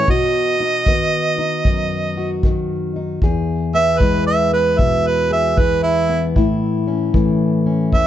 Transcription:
0.08 0.87 B2 medium
0.08 2.16 F#4 medium
0.08 2.41 D#5 loud
0.08 kick medium
0.60 1.37 D#4 medium
0.86 2.43 D#3 medium
0.86 3.20 B3 medium
0.86 kick medium
1.39 2.95 D#4 medium
1.65 3.19 F#2 medium
1.65 kick medium
2.17 3.19 F#4 medium
2.43 3.19 D#3 medium
2.43 kick medium
2.96 3.20 D#4 medium
3.22 6.36 E2 medium
3.22 5.29 G#4 medium
3.22 kick medium
3.74 4.51 B3 medium
3.74 4.01 E5 loud
3.99 5.57 E3 medium
3.99 6.32 G#3 medium
3.99 4.25 B4 loud
3.99 kick medium
4.27 4.52 E5 medium
4.53 6.08 B3 medium
4.53 4.80 B4 medium
4.78 5.57 B2 medium
4.78 5.09 E5 medium
4.78 kick medium
5.07 5.32 B4 medium
5.31 6.33 G#4 medium
5.31 5.61 E5 medium
5.57 7.13 E3 medium
5.57 5.82 B4 medium
5.57 kick medium
5.83 6.25 E4 medium
6.09 6.36 B3 medium
6.35 7.92 A2 medium
6.35 8.07 E4 medium
6.35 kick medium
6.87 7.65 C#4 medium
7.14 8.07 E3 medium
7.14 8.07 A3 medium
7.14 kick medium
7.66 8.07 C#4 medium
7.92 8.07 E2 medium
7.92 8.07 E5 loud
7.92 kick medium

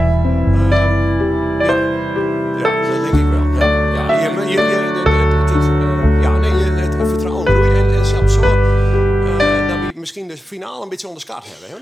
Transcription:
0.00 0.43 E1 loud
0.00 3.09 C3 medium
0.00 3.09 E3 medium
0.00 3.09 G3 medium
0.00 3.09 E4 medium
0.00 0.74 E5 medium
0.24 2.13 C4 soft
0.47 1.19 F#1 medium
0.72 1.67 E4 soft
0.72 1.59 D5 medium
1.19 3.09 E1 medium
1.19 2.14 G4 soft
1.60 1.67 D5 medium
1.68 2.64 E4 soft
1.68 2.68 C5 medium
2.16 3.10 G4 medium
2.65 3.12 E4 soft
2.65 3.33 A4 medium
3.12 4.05 D2 medium
3.12 7.30 D3 medium
3.12 5.53 D3 medium
3.12 7.30 F#3 medium
3.12 7.30 A3 medium
3.12 7.30 F#4 medium
3.61 4.56 A3 medium
3.61 4.11 D5 medium
4.09 5.05 F#4 soft
4.09 4.20 E5 medium
4.58 6.01 A3 soft
4.58 5.07 D5 medium
5.06 5.99 D2 medium
5.06 6.50 F#4 soft
5.06 6.96 A4 medium
5.54 7.44 D3 medium
6.03 7.44 D2 medium
6.03 6.98 A3 medium
6.52 7.45 F#4 soft
7.00 7.47 A3 medium
7.46 8.17 G1 medium
7.46 9.90 B2 medium
7.46 9.90 D3 medium
7.46 9.90 G3 medium
7.46 8.43 G3 medium
7.46 9.90 G4 medium
7.46 8.42 B4 medium
7.97 8.92 G4 medium
8.22 8.44 G1 medium
8.43 9.90 G1 medium
8.43 9.90 G3 medium
8.43 9.44 B4 medium
8.93 9.89 G4 medium
9.40 9.90 D4 soft
9.40 9.90 D5 medium

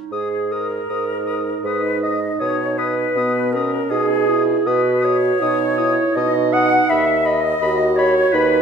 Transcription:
0.00 0.12 D#4 soft
0.11 0.81 G#2 medium
0.11 0.53 G#4 medium
0.11 0.54 G#4 medium
0.11 0.28 D#6 medium
0.52 1.66 A#4 medium
0.52 0.68 D#6 soft
0.89 1.56 G#2 medium
0.89 3.19 D#4 medium
0.89 1.05 D#6 medium
1.27 1.43 D#6 soft
1.64 2.31 G#2 medium
1.64 2.02 B4 medium
1.64 1.82 D#6 medium
2.03 2.42 D#5 medium
2.03 2.41 D#5 medium
2.03 2.20 D#6 soft
2.40 3.08 B2 medium
2.40 2.79 C#5 medium
2.40 2.80 C#5 medium
2.40 2.56 D#6 medium
2.78 3.53 B4 medium
2.78 3.54 B4 medium
2.78 2.95 D#6 medium
3.16 3.82 B2 medium
3.16 3.56 B3 medium
3.16 3.33 D#6 medium
3.51 3.93 C#4 medium
3.51 3.90 A#4 medium
3.51 3.92 A#4 medium
3.51 3.71 D#6 medium
3.90 4.57 B2 medium
3.90 4.28 D#4 medium
3.90 4.43 G#4 medium
3.90 4.68 G#4 loud
3.90 4.07 D#6 medium
4.29 4.68 E4 medium
4.29 4.45 D#6 medium
4.66 5.33 B2 medium
4.66 5.43 F#4 medium
4.66 5.03 B4 medium
4.66 5.07 B4 medium
4.66 4.83 D#6 medium
5.02 6.18 C#5 loud
5.02 6.16 C#5 medium
5.02 5.18 D#6 medium
5.41 5.99 B2 medium
5.41 5.80 D#4 medium
5.41 5.58 D#6 medium
5.78 6.19 E4 medium
5.78 5.94 D#6 medium
6.15 6.82 B2 medium
6.15 7.37 D#4 medium
6.15 6.51 D#5 medium
6.15 6.55 D#5 loud
6.15 6.33 D#6 medium
6.52 6.91 F#5 medium
6.52 6.91 F#5 loud
6.52 6.69 D#6 medium
6.89 7.54 D#2 medium
6.89 7.27 E5 medium
6.89 7.28 E5 loud
6.89 7.05 B5 medium
7.25 7.98 D#5 medium
7.25 8.00 D#5 loud
7.25 7.41 B5 medium
7.62 8.25 D#2 medium
7.62 8.35 F#4 medium
7.62 7.78 B5 medium
7.96 8.34 C#5 medium
7.96 8.36 C#5 loud
7.96 8.14 B5 medium
8.32 8.61 D#2 medium
8.32 8.61 D#4 loud
8.32 8.61 B4 medium
8.32 8.61 B4 loud
8.32 8.49 B5 medium

